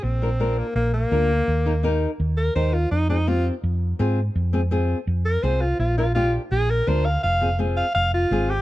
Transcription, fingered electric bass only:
\new Staff \with { instrumentName = "Fingered electric bass" } { \clef bass \time 4/4 \key f \dorian \tempo 4 = 167 bes,,2 bes,,4 d,4 | ees,2 ees,4 ees,4 | f,2 f,4 aes,4 | f,2 f,4 c,4 |
bes,,2 bes,,4 d,4 | f,,2 f,,4 aes,,4 | }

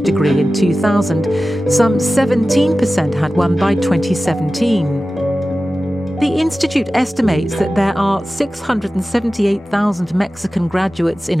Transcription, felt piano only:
\new Staff \with { instrumentName = "Felt piano" } { \time 4/4 \key e \dorian \tempo 4 = 62 << { g'4. a'8 b'4 b'4 | a'8 b'4. cis''4. r8 | <e, e e' g' b' g''>1 | } \\ { \tuplet 3/2 { g,8 b8 a'8 d''8 b'8 a'8 d8 b8 a'8 d''8 b'8 a'8 } | \tuplet 3/2 { fis,8 cis'8 a'8 fis''8 cis''8 a'8 cis8 cis'8 a'8 fis''8 cis''8 a'8 } | r1 | } >> }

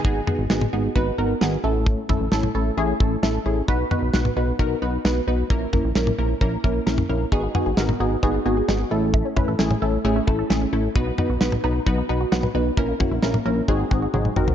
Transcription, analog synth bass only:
\new Staff \with { instrumentName = "Analog synth bass" } { \clef bass \time 4/4 \key gis \minor \tempo 4 = 132 gis,,8 r16 gis,,16 gis,,8 gis,,8 gis,,8 gis,,8 gis,,8 a,,8~ | a,,8 r16 a,,16 a,,8 a,,8 a,,8 a,,8 a,,8 a,,8 | b,,8 r16 b,,16 b,,8 b,,8 b,,8 b,,8 b,,8 b,,8 | ais,,8 r16 ais,,16 ais,,8 ais,,8 ais,,8 ais,,8 ais,,8 ais,,8 |
gis,,8 r16 gis,,16 gis,,8 gis,,8 gis,,8 gis,,8 gis,,8 a,,8~ | a,,8 r16 a,,16 a,,8 a,,8 a,,8 a,,8 a,,8 a,,8 | b,,8 r16 b,,16 b,,8 b,,8 b,,8 b,,8 b,,8 b,,8 | ais,,8 r16 ais,,16 ais,,8 ais,,8 gis,,8 gis,,8 gis,,8 gis,,8 | }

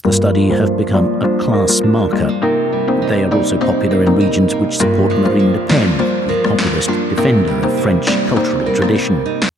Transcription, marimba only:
\new Staff \with { instrumentName = "Marimba" } { \time 4/4 \key g \minor \tempo 4 = 101 bes'8 r16 c''16 r8 d''16 r16 c''16 r16 bes'16 r4 r16 | bes'8 r16 c''16 r8 d''16 r16 c''16 r16 bes'16 r4 r16 | bes'8 r16 c''16 r8 d''16 r16 c''16 r16 bes'16 r4 r16 | bes'8 r16 c''16 r8 d''16 r16 c''16 r16 bes'16 r4 r16 | }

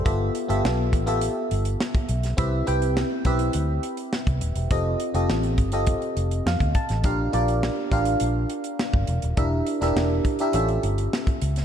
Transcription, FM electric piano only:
\new Staff \with { instrumentName = "FM electric piano" } { \time 4/4 \key f \major \tempo 4 = 103 << { c''16 r2. r8. | r1 | r2. f''8 a''8 | r1 |
r1 | } \\ { <b f' g' a' e''>8 r16 <b f' g' a' e''>8. r16 <b f' g' a' e''>4. r8. | <c' e' g' b' e''>16 r16 <c' e' g' b' g''>8. r16 <c' e' g' b' e''>4. r4 | <c' f' g' a' ees''>8 r16 <c' f' g' a' ees''>8. r16 <c' f' g' a' ees''>4. r8. | <d' f' g' bes' f''>16 r16 <d' f' g' bes' d''>8. r16 <d' f' g' bes' f''>4. r4 |
<d' e' g' bes' e''>8 r16 <d' e' g' bes' e''>8. r16 <d' e' g' bes' e''>16 <cis' f' g' a' e''>4. r8 | } >> }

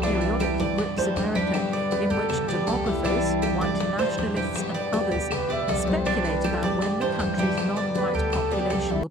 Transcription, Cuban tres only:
\new Staff \with { instrumentName = "Cuban tres" } { \time 4/4 \key g \major \tempo 4 = 159 d'4 g'8 d''4 c''4 g'8~ | g'8 d''4 g'4 d''8 a'4 | d'4 g'8 d''4 c''4 g'8~ | g'8 d''4 g'4 d''8 a'4 |
d'4 g'8 d''4 c''4 g'8~ | g'8 d''4 g'4 d''8 a'4 | }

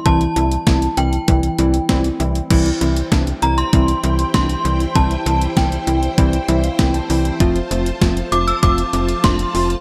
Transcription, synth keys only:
\new Staff \with { instrumentName = "Synth keys" } { \time 4/4 \key c \mixolydian \tempo 4 = 98 << { r1 | r1 | r2 r8 e''16 f''16 g''16 a''8. | r1 | } \\ { <e g c' e'>8 <e g c' e'>8 <e g c' e'>8 <e g c' e'>8 <e g c' e'>8 <e g c' e'>8 <e g c' e'>8 <e g c' e'>8 | <e g c' e'>8 <e g c' e'>8 <e g c' d'>8 <e g c' e'>8 <e g c' e'>8 <e g c' e'>8 <e g c' d'>8 <e g c' e'>8 | <e g c' e'>8 <e g c' e'>8 <e g c' e'>8 <e g c' e'>8 <e g c' e'>8 <e g c' e'>8 <e g c' e'>8 <e g c' e'>8 | <f a c' f'>8 <f a c' f'>8 <f a c' f'>8 <f a c' f'>8 <f a c' f'>8 <f a c' f'>8 <f a c' d'>8 <f a c' f'>8 | } >> }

